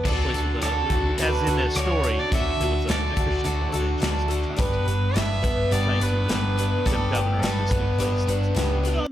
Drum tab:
CC |x-------|--------|--------|--------|
HH |-xxxxxxx|xxxxxxxx|xxxxxxxx|xxxxxxxx|
SD |--r---r-|--o---o-|--o---o-|--o---o-|
BD |o--o----|o--o----|o--o----|o--o----|